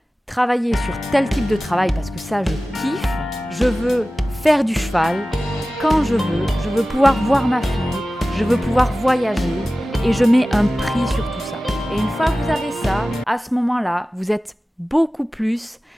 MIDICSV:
0, 0, Header, 1, 6, 480
1, 0, Start_track
1, 0, Key_signature, -2, "minor"
1, 0, Tempo, 576369
1, 610, Time_signature, 4, 2, 24, 8
1, 11028, End_track
2, 0, Start_track
2, 0, Title_t, "Clean electric guitar"
2, 0, Program_c, 0, 27
2, 4441, Note_on_c, 0, 70, 74
2, 5154, Note_off_c, 0, 70, 0
2, 5158, Note_on_c, 0, 72, 75
2, 5403, Note_off_c, 0, 72, 0
2, 5406, Note_on_c, 0, 74, 83
2, 5851, Note_off_c, 0, 74, 0
2, 5899, Note_on_c, 0, 70, 81
2, 6360, Note_off_c, 0, 70, 0
2, 6370, Note_on_c, 0, 70, 78
2, 6610, Note_off_c, 0, 70, 0
2, 6613, Note_on_c, 0, 72, 70
2, 7055, Note_off_c, 0, 72, 0
2, 8280, Note_on_c, 0, 70, 78
2, 8980, Note_off_c, 0, 70, 0
2, 8984, Note_on_c, 0, 72, 76
2, 9219, Note_off_c, 0, 72, 0
2, 9223, Note_on_c, 0, 74, 87
2, 9697, Note_off_c, 0, 74, 0
2, 9700, Note_on_c, 0, 72, 85
2, 10163, Note_off_c, 0, 72, 0
2, 10186, Note_on_c, 0, 70, 75
2, 10418, Note_off_c, 0, 70, 0
2, 10428, Note_on_c, 0, 70, 67
2, 10889, Note_off_c, 0, 70, 0
2, 11028, End_track
3, 0, Start_track
3, 0, Title_t, "Overdriven electric guitar"
3, 0, Program_c, 1, 29
3, 4449, Note_on_c, 1, 58, 69
3, 4674, Note_off_c, 1, 58, 0
3, 4684, Note_on_c, 1, 58, 58
3, 4914, Note_off_c, 1, 58, 0
3, 4924, Note_on_c, 1, 58, 64
3, 5162, Note_on_c, 1, 62, 57
3, 5411, Note_on_c, 1, 67, 70
3, 5640, Note_off_c, 1, 62, 0
3, 5650, Note_on_c, 1, 62, 62
3, 5875, Note_off_c, 1, 58, 0
3, 5885, Note_on_c, 1, 58, 69
3, 6122, Note_off_c, 1, 62, 0
3, 6132, Note_on_c, 1, 62, 62
3, 6364, Note_off_c, 1, 58, 0
3, 6367, Note_off_c, 1, 67, 0
3, 6368, Note_off_c, 1, 62, 0
3, 6369, Note_on_c, 1, 53, 71
3, 6600, Note_off_c, 1, 53, 0
3, 6610, Note_on_c, 1, 53, 65
3, 6847, Note_on_c, 1, 58, 63
3, 7086, Note_on_c, 1, 60, 61
3, 7326, Note_on_c, 1, 65, 75
3, 7571, Note_off_c, 1, 60, 0
3, 7574, Note_on_c, 1, 60, 65
3, 7801, Note_off_c, 1, 58, 0
3, 7808, Note_off_c, 1, 53, 0
3, 7811, Note_on_c, 1, 58, 68
3, 8047, Note_off_c, 1, 60, 0
3, 8051, Note_on_c, 1, 60, 64
3, 8287, Note_off_c, 1, 65, 0
3, 8289, Note_off_c, 1, 58, 0
3, 8298, Note_on_c, 1, 55, 70
3, 8523, Note_off_c, 1, 55, 0
3, 8533, Note_on_c, 1, 55, 62
3, 8768, Note_off_c, 1, 60, 0
3, 8768, Note_on_c, 1, 60, 63
3, 9002, Note_on_c, 1, 63, 61
3, 9243, Note_on_c, 1, 67, 68
3, 9478, Note_off_c, 1, 63, 0
3, 9488, Note_on_c, 1, 63, 62
3, 9718, Note_off_c, 1, 60, 0
3, 9728, Note_on_c, 1, 60, 64
3, 9733, Note_off_c, 1, 55, 0
3, 9967, Note_on_c, 1, 53, 67
3, 9968, Note_off_c, 1, 67, 0
3, 9969, Note_off_c, 1, 60, 0
3, 9970, Note_off_c, 1, 63, 0
3, 10195, Note_off_c, 1, 53, 0
3, 10205, Note_on_c, 1, 53, 64
3, 10432, Note_off_c, 1, 53, 0
3, 10442, Note_on_c, 1, 53, 65
3, 10689, Note_on_c, 1, 60, 61
3, 10935, Note_on_c, 1, 62, 65
3, 11028, Note_off_c, 1, 53, 0
3, 11028, Note_off_c, 1, 60, 0
3, 11028, Note_off_c, 1, 62, 0
3, 11028, End_track
4, 0, Start_track
4, 0, Title_t, "Clean electric guitar"
4, 0, Program_c, 2, 27
4, 595, Note_on_c, 2, 43, 83
4, 600, Note_on_c, 2, 50, 86
4, 607, Note_on_c, 2, 55, 73
4, 611, Note_on_c, 2, 58, 81
4, 614, Note_on_c, 2, 62, 80
4, 620, Note_on_c, 2, 70, 94
4, 2266, Note_off_c, 2, 43, 0
4, 2268, Note_off_c, 2, 50, 0
4, 2271, Note_off_c, 2, 55, 0
4, 2275, Note_off_c, 2, 62, 0
4, 2275, Note_off_c, 2, 70, 0
4, 2279, Note_on_c, 2, 70, 76
4, 2288, Note_off_c, 2, 58, 0
4, 2290, Note_on_c, 2, 62, 75
4, 2291, Note_on_c, 2, 58, 71
4, 2295, Note_on_c, 2, 55, 66
4, 2303, Note_on_c, 2, 43, 60
4, 2303, Note_on_c, 2, 50, 67
4, 2508, Note_off_c, 2, 55, 0
4, 2511, Note_on_c, 2, 53, 77
4, 2514, Note_off_c, 2, 62, 0
4, 2517, Note_off_c, 2, 58, 0
4, 2520, Note_off_c, 2, 43, 0
4, 2520, Note_off_c, 2, 50, 0
4, 2520, Note_on_c, 2, 60, 84
4, 2529, Note_on_c, 2, 65, 94
4, 2537, Note_off_c, 2, 70, 0
4, 2540, Note_on_c, 2, 70, 84
4, 4170, Note_off_c, 2, 70, 0
4, 4180, Note_off_c, 2, 65, 0
4, 4180, Note_on_c, 2, 70, 80
4, 4182, Note_off_c, 2, 53, 0
4, 4186, Note_off_c, 2, 60, 0
4, 4190, Note_on_c, 2, 65, 74
4, 4196, Note_on_c, 2, 60, 67
4, 4208, Note_on_c, 2, 53, 68
4, 4418, Note_off_c, 2, 70, 0
4, 4422, Note_off_c, 2, 65, 0
4, 4425, Note_off_c, 2, 60, 0
4, 4431, Note_off_c, 2, 53, 0
4, 4433, Note_on_c, 2, 50, 90
4, 4435, Note_on_c, 2, 43, 85
4, 4445, Note_on_c, 2, 55, 89
4, 4664, Note_off_c, 2, 50, 0
4, 4665, Note_off_c, 2, 43, 0
4, 4670, Note_off_c, 2, 55, 0
4, 4682, Note_on_c, 2, 43, 53
4, 4684, Note_on_c, 2, 50, 63
4, 4898, Note_off_c, 2, 43, 0
4, 4899, Note_off_c, 2, 50, 0
4, 4912, Note_on_c, 2, 43, 66
4, 4919, Note_on_c, 2, 50, 72
4, 5133, Note_off_c, 2, 43, 0
4, 5137, Note_off_c, 2, 50, 0
4, 5144, Note_on_c, 2, 43, 87
4, 5149, Note_on_c, 2, 50, 77
4, 5155, Note_on_c, 2, 55, 89
4, 5379, Note_off_c, 2, 43, 0
4, 5382, Note_off_c, 2, 50, 0
4, 5384, Note_off_c, 2, 55, 0
4, 5394, Note_on_c, 2, 43, 64
4, 5395, Note_on_c, 2, 50, 71
4, 5614, Note_off_c, 2, 43, 0
4, 5615, Note_off_c, 2, 50, 0
4, 5628, Note_on_c, 2, 43, 57
4, 5634, Note_on_c, 2, 50, 63
4, 5851, Note_off_c, 2, 43, 0
4, 5854, Note_off_c, 2, 50, 0
4, 5866, Note_on_c, 2, 43, 78
4, 5868, Note_on_c, 2, 50, 83
4, 5875, Note_on_c, 2, 55, 88
4, 6096, Note_off_c, 2, 43, 0
4, 6101, Note_off_c, 2, 50, 0
4, 6105, Note_off_c, 2, 55, 0
4, 6106, Note_on_c, 2, 43, 60
4, 6110, Note_on_c, 2, 50, 69
4, 6330, Note_off_c, 2, 43, 0
4, 6333, Note_off_c, 2, 50, 0
4, 6340, Note_on_c, 2, 41, 87
4, 6343, Note_on_c, 2, 48, 87
4, 6347, Note_on_c, 2, 53, 93
4, 6577, Note_off_c, 2, 41, 0
4, 6579, Note_off_c, 2, 48, 0
4, 6581, Note_off_c, 2, 53, 0
4, 6596, Note_on_c, 2, 41, 57
4, 6600, Note_on_c, 2, 48, 64
4, 6816, Note_off_c, 2, 41, 0
4, 6818, Note_off_c, 2, 48, 0
4, 6835, Note_on_c, 2, 41, 65
4, 6836, Note_on_c, 2, 48, 78
4, 7055, Note_off_c, 2, 41, 0
4, 7056, Note_off_c, 2, 48, 0
4, 7080, Note_on_c, 2, 41, 83
4, 7086, Note_on_c, 2, 48, 83
4, 7087, Note_on_c, 2, 53, 82
4, 7307, Note_off_c, 2, 41, 0
4, 7311, Note_off_c, 2, 48, 0
4, 7311, Note_off_c, 2, 53, 0
4, 7319, Note_on_c, 2, 41, 57
4, 7325, Note_on_c, 2, 48, 69
4, 7538, Note_off_c, 2, 41, 0
4, 7541, Note_off_c, 2, 48, 0
4, 7548, Note_on_c, 2, 41, 66
4, 7554, Note_on_c, 2, 48, 61
4, 7772, Note_off_c, 2, 41, 0
4, 7775, Note_off_c, 2, 48, 0
4, 7793, Note_on_c, 2, 41, 73
4, 7803, Note_on_c, 2, 48, 78
4, 7804, Note_on_c, 2, 53, 85
4, 8016, Note_off_c, 2, 41, 0
4, 8019, Note_off_c, 2, 48, 0
4, 8026, Note_on_c, 2, 41, 58
4, 8029, Note_on_c, 2, 48, 67
4, 8030, Note_off_c, 2, 53, 0
4, 8252, Note_off_c, 2, 41, 0
4, 8253, Note_off_c, 2, 48, 0
4, 8269, Note_on_c, 2, 48, 75
4, 8275, Note_on_c, 2, 51, 82
4, 8278, Note_on_c, 2, 55, 92
4, 8503, Note_off_c, 2, 48, 0
4, 8506, Note_off_c, 2, 51, 0
4, 8508, Note_off_c, 2, 55, 0
4, 8518, Note_on_c, 2, 51, 63
4, 8519, Note_on_c, 2, 48, 57
4, 8738, Note_off_c, 2, 51, 0
4, 8739, Note_off_c, 2, 48, 0
4, 8754, Note_on_c, 2, 51, 73
4, 8755, Note_on_c, 2, 48, 66
4, 8977, Note_off_c, 2, 48, 0
4, 8977, Note_off_c, 2, 51, 0
4, 8999, Note_on_c, 2, 48, 83
4, 9007, Note_on_c, 2, 51, 95
4, 9011, Note_on_c, 2, 55, 94
4, 9229, Note_off_c, 2, 48, 0
4, 9234, Note_off_c, 2, 51, 0
4, 9235, Note_off_c, 2, 55, 0
4, 9240, Note_on_c, 2, 48, 64
4, 9247, Note_on_c, 2, 51, 67
4, 9461, Note_off_c, 2, 48, 0
4, 9464, Note_off_c, 2, 51, 0
4, 9486, Note_on_c, 2, 48, 58
4, 9491, Note_on_c, 2, 51, 61
4, 9704, Note_off_c, 2, 48, 0
4, 9706, Note_off_c, 2, 51, 0
4, 9721, Note_on_c, 2, 48, 81
4, 9722, Note_on_c, 2, 51, 75
4, 9730, Note_on_c, 2, 55, 88
4, 9951, Note_off_c, 2, 48, 0
4, 9952, Note_off_c, 2, 51, 0
4, 9956, Note_off_c, 2, 55, 0
4, 9966, Note_on_c, 2, 46, 82
4, 9976, Note_on_c, 2, 50, 81
4, 9981, Note_on_c, 2, 58, 90
4, 10194, Note_off_c, 2, 46, 0
4, 10197, Note_off_c, 2, 50, 0
4, 10202, Note_off_c, 2, 58, 0
4, 10203, Note_on_c, 2, 46, 86
4, 10207, Note_on_c, 2, 50, 86
4, 10212, Note_on_c, 2, 58, 96
4, 10433, Note_off_c, 2, 46, 0
4, 10433, Note_off_c, 2, 50, 0
4, 10438, Note_off_c, 2, 58, 0
4, 10443, Note_on_c, 2, 50, 56
4, 10444, Note_on_c, 2, 46, 56
4, 10664, Note_off_c, 2, 50, 0
4, 10665, Note_off_c, 2, 46, 0
4, 10675, Note_on_c, 2, 46, 71
4, 10680, Note_on_c, 2, 50, 79
4, 10901, Note_off_c, 2, 46, 0
4, 10903, Note_off_c, 2, 50, 0
4, 10909, Note_on_c, 2, 46, 75
4, 10919, Note_on_c, 2, 50, 82
4, 10919, Note_on_c, 2, 58, 81
4, 11028, Note_off_c, 2, 46, 0
4, 11028, Note_off_c, 2, 50, 0
4, 11028, Note_off_c, 2, 58, 0
4, 11028, End_track
5, 0, Start_track
5, 0, Title_t, "Fingered electric bass"
5, 0, Program_c, 3, 33
5, 4442, Note_on_c, 3, 31, 86
5, 4656, Note_off_c, 3, 31, 0
5, 4918, Note_on_c, 3, 43, 74
5, 5240, Note_off_c, 3, 43, 0
5, 5273, Note_on_c, 3, 31, 80
5, 5490, Note_off_c, 3, 31, 0
5, 6111, Note_on_c, 3, 36, 75
5, 6223, Note_off_c, 3, 36, 0
5, 6362, Note_on_c, 3, 29, 86
5, 6575, Note_off_c, 3, 29, 0
5, 6840, Note_on_c, 3, 41, 75
5, 7161, Note_off_c, 3, 41, 0
5, 7197, Note_on_c, 3, 29, 84
5, 7413, Note_off_c, 3, 29, 0
5, 8035, Note_on_c, 3, 29, 81
5, 8146, Note_off_c, 3, 29, 0
5, 8285, Note_on_c, 3, 36, 86
5, 8498, Note_off_c, 3, 36, 0
5, 8769, Note_on_c, 3, 48, 78
5, 9088, Note_off_c, 3, 48, 0
5, 9119, Note_on_c, 3, 36, 79
5, 9337, Note_off_c, 3, 36, 0
5, 9967, Note_on_c, 3, 34, 76
5, 10075, Note_off_c, 3, 34, 0
5, 10213, Note_on_c, 3, 34, 88
5, 10426, Note_off_c, 3, 34, 0
5, 10694, Note_on_c, 3, 46, 74
5, 11014, Note_off_c, 3, 46, 0
5, 11028, End_track
6, 0, Start_track
6, 0, Title_t, "Drums"
6, 613, Note_on_c, 9, 36, 98
6, 696, Note_off_c, 9, 36, 0
6, 854, Note_on_c, 9, 42, 71
6, 937, Note_off_c, 9, 42, 0
6, 1094, Note_on_c, 9, 36, 99
6, 1097, Note_on_c, 9, 38, 94
6, 1177, Note_off_c, 9, 36, 0
6, 1181, Note_off_c, 9, 38, 0
6, 1337, Note_on_c, 9, 42, 79
6, 1420, Note_off_c, 9, 42, 0
6, 1574, Note_on_c, 9, 36, 85
6, 1657, Note_off_c, 9, 36, 0
6, 1813, Note_on_c, 9, 42, 77
6, 1896, Note_off_c, 9, 42, 0
6, 2052, Note_on_c, 9, 36, 106
6, 2055, Note_on_c, 9, 38, 101
6, 2136, Note_off_c, 9, 36, 0
6, 2139, Note_off_c, 9, 38, 0
6, 2293, Note_on_c, 9, 42, 76
6, 2376, Note_off_c, 9, 42, 0
6, 2531, Note_on_c, 9, 36, 102
6, 2615, Note_off_c, 9, 36, 0
6, 2766, Note_on_c, 9, 42, 72
6, 2850, Note_off_c, 9, 42, 0
6, 3008, Note_on_c, 9, 38, 98
6, 3009, Note_on_c, 9, 36, 99
6, 3092, Note_off_c, 9, 38, 0
6, 3093, Note_off_c, 9, 36, 0
6, 3244, Note_on_c, 9, 42, 72
6, 3327, Note_off_c, 9, 42, 0
6, 3487, Note_on_c, 9, 36, 91
6, 3570, Note_off_c, 9, 36, 0
6, 3721, Note_on_c, 9, 42, 70
6, 3804, Note_off_c, 9, 42, 0
6, 3964, Note_on_c, 9, 36, 104
6, 3966, Note_on_c, 9, 38, 103
6, 4048, Note_off_c, 9, 36, 0
6, 4050, Note_off_c, 9, 38, 0
6, 4199, Note_on_c, 9, 42, 71
6, 4282, Note_off_c, 9, 42, 0
6, 4441, Note_on_c, 9, 49, 84
6, 4442, Note_on_c, 9, 36, 103
6, 4524, Note_off_c, 9, 49, 0
6, 4526, Note_off_c, 9, 36, 0
6, 4680, Note_on_c, 9, 42, 60
6, 4763, Note_off_c, 9, 42, 0
6, 4916, Note_on_c, 9, 42, 82
6, 4919, Note_on_c, 9, 38, 97
6, 4922, Note_on_c, 9, 36, 101
6, 4999, Note_off_c, 9, 42, 0
6, 5002, Note_off_c, 9, 38, 0
6, 5005, Note_off_c, 9, 36, 0
6, 5157, Note_on_c, 9, 42, 60
6, 5240, Note_off_c, 9, 42, 0
6, 5396, Note_on_c, 9, 42, 78
6, 5400, Note_on_c, 9, 36, 95
6, 5480, Note_off_c, 9, 42, 0
6, 5484, Note_off_c, 9, 36, 0
6, 5639, Note_on_c, 9, 42, 64
6, 5722, Note_off_c, 9, 42, 0
6, 5877, Note_on_c, 9, 42, 79
6, 5880, Note_on_c, 9, 36, 101
6, 5880, Note_on_c, 9, 38, 97
6, 5960, Note_off_c, 9, 42, 0
6, 5963, Note_off_c, 9, 36, 0
6, 5963, Note_off_c, 9, 38, 0
6, 6118, Note_on_c, 9, 42, 59
6, 6201, Note_off_c, 9, 42, 0
6, 6358, Note_on_c, 9, 42, 81
6, 6360, Note_on_c, 9, 36, 103
6, 6441, Note_off_c, 9, 42, 0
6, 6443, Note_off_c, 9, 36, 0
6, 6595, Note_on_c, 9, 42, 55
6, 6679, Note_off_c, 9, 42, 0
6, 6838, Note_on_c, 9, 42, 75
6, 6841, Note_on_c, 9, 36, 101
6, 6841, Note_on_c, 9, 38, 103
6, 6921, Note_off_c, 9, 42, 0
6, 6924, Note_off_c, 9, 36, 0
6, 6924, Note_off_c, 9, 38, 0
6, 7081, Note_on_c, 9, 42, 57
6, 7164, Note_off_c, 9, 42, 0
6, 7323, Note_on_c, 9, 42, 68
6, 7324, Note_on_c, 9, 36, 90
6, 7407, Note_off_c, 9, 36, 0
6, 7407, Note_off_c, 9, 42, 0
6, 7562, Note_on_c, 9, 42, 55
6, 7645, Note_off_c, 9, 42, 0
6, 7803, Note_on_c, 9, 42, 76
6, 7805, Note_on_c, 9, 36, 97
6, 7805, Note_on_c, 9, 38, 102
6, 7886, Note_off_c, 9, 42, 0
6, 7888, Note_off_c, 9, 36, 0
6, 7889, Note_off_c, 9, 38, 0
6, 8045, Note_on_c, 9, 42, 56
6, 8128, Note_off_c, 9, 42, 0
6, 8286, Note_on_c, 9, 42, 78
6, 8287, Note_on_c, 9, 36, 101
6, 8369, Note_off_c, 9, 42, 0
6, 8370, Note_off_c, 9, 36, 0
6, 8529, Note_on_c, 9, 42, 54
6, 8612, Note_off_c, 9, 42, 0
6, 8768, Note_on_c, 9, 36, 98
6, 8770, Note_on_c, 9, 42, 80
6, 8772, Note_on_c, 9, 38, 103
6, 8851, Note_off_c, 9, 36, 0
6, 8853, Note_off_c, 9, 42, 0
6, 8855, Note_off_c, 9, 38, 0
6, 9011, Note_on_c, 9, 42, 55
6, 9095, Note_off_c, 9, 42, 0
6, 9251, Note_on_c, 9, 36, 94
6, 9251, Note_on_c, 9, 42, 70
6, 9334, Note_off_c, 9, 36, 0
6, 9335, Note_off_c, 9, 42, 0
6, 9493, Note_on_c, 9, 42, 55
6, 9576, Note_off_c, 9, 42, 0
6, 9730, Note_on_c, 9, 42, 81
6, 9731, Note_on_c, 9, 36, 100
6, 9733, Note_on_c, 9, 38, 109
6, 9813, Note_off_c, 9, 42, 0
6, 9815, Note_off_c, 9, 36, 0
6, 9816, Note_off_c, 9, 38, 0
6, 9974, Note_on_c, 9, 42, 59
6, 10058, Note_off_c, 9, 42, 0
6, 10216, Note_on_c, 9, 36, 106
6, 10217, Note_on_c, 9, 42, 85
6, 10299, Note_off_c, 9, 36, 0
6, 10300, Note_off_c, 9, 42, 0
6, 10458, Note_on_c, 9, 42, 56
6, 10542, Note_off_c, 9, 42, 0
6, 10696, Note_on_c, 9, 36, 101
6, 10696, Note_on_c, 9, 42, 77
6, 10699, Note_on_c, 9, 38, 95
6, 10779, Note_off_c, 9, 36, 0
6, 10780, Note_off_c, 9, 42, 0
6, 10782, Note_off_c, 9, 38, 0
6, 10938, Note_on_c, 9, 42, 55
6, 11021, Note_off_c, 9, 42, 0
6, 11028, End_track
0, 0, End_of_file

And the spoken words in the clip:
travailler sur tel type de travail parce que ça je kiffe, je veux faire du cheval. Quand je veux, je veux pouvoir voir ma fille, je veux pouvoir voyager. Et je mets un prix sur tout ça. Et une fois que vous avez ça, à ce moment-là, vous êtes beaucoup plus